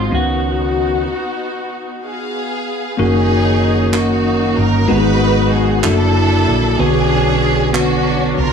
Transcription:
Already playing: G#2 F#3 G#3 C4 D#4 F4 F#4 G#4
0.10 C#2 C#3 D#3 B3 C#4 D#4 F4 F#4
0.15 F#4
0.20 F#4
2.04 B3 G#4 F5
2.97 F#1 D#3 F#3 A#3 C#4 D#4 F#4 G#4 A#4
3.93 A#3 C#4 D#4 F#4 A#4, clap
4.56 G1 A#4
4.87 G#1 G#2 D#3 F#3 G#3 B3 D#4 F#4 G4 B4
4.95 G#4
5.53 G#4
5.82 F#1 D3 F#3 A3 A#3 D4 E4 F#4 A4, clap
5.89 A#3
6.49 A#1
6.78 B1 B2 D3 F#3 B3 C#4 D4 F#4 G#4 B4 C#5
7.73 D3 B3 C#4 D4 F#4 B4 C#5, clap
8.38 C2 F4 A#4

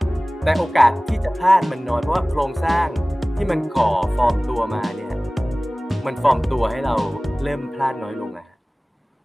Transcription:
0.01 D#2 C#4 F4 F#4 G4, kick, closed hi-hat
0.09 G#4
0.15 closed hi-hat
0.28 closed hi-hat
0.42 D#2, closed hi-hat
0.55 snare, closed hi-hat
0.69 closed hi-hat
0.82 F#2, closed hi-hat
0.96 closed hi-hat
1.08 D#2, kick, closed hi-hat
1.23 closed hi-hat
1.35 closed hi-hat
1.49 closed hi-hat
1.61 D#3, snare, closed hi-hat
1.76 closed hi-hat
1.88 D#2, closed hi-hat
2.03 A#1, kick, closed hi-hat
2.15 D#2, kick, closed hi-hat
2.29 closed hi-hat
2.42 closed hi-hat
2.56 D#2, closed hi-hat
2.68 C#2, snare, closed hi-hat
2.83 closed hi-hat
2.96 D#2, kick, closed hi-hat
3.10 closed hi-hat
3.22 kick, closed hi-hat
3.37 D#2, closed hi-hat
3.49 D#3, closed hi-hat
3.63 closed hi-hat
3.75 D#2, snare, closed hi-hat
3.90 closed hi-hat
4.02 G#1 B3 D#4 F#4 A#4, kick, closed hi-hat
4.17 closed hi-hat
4.30 kick, closed hi-hat
4.44 closed hi-hat
4.56 closed hi-hat
4.70 G#1, closed hi-hat
4.83 snare, closed hi-hat
4.97 closed hi-hat
5.10 G#1, closed hi-hat
5.24 closed hi-hat
5.37 A#1, kick, closed hi-hat
5.51 closed hi-hat
5.63 closed hi-hat
5.78 closed hi-hat
5.90 G#2, snare, closed hi-hat
6.05 closed hi-hat
6.17 A#1, closed hi-hat
6.31 D#2, kick, closed hi-hat
6.44 G#1, kick, closed hi-hat
6.57 closed hi-hat
6.70 closed hi-hat
6.84 G#1, closed hi-hat
6.97 G#1, snare, closed hi-hat
7.11 closed hi-hat
7.24 F#1, kick, closed hi-hat
7.39 closed hi-hat

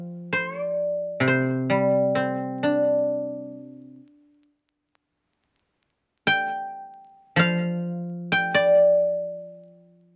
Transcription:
Already playing: F3 F5 G5
0.33 C5
0.60 D5
1.20 C3
1.27 C5
1.70 G3
2.15 C4
2.63 D4
6.27 G5
7.36 F3 F5
8.32 G5
8.54 D5

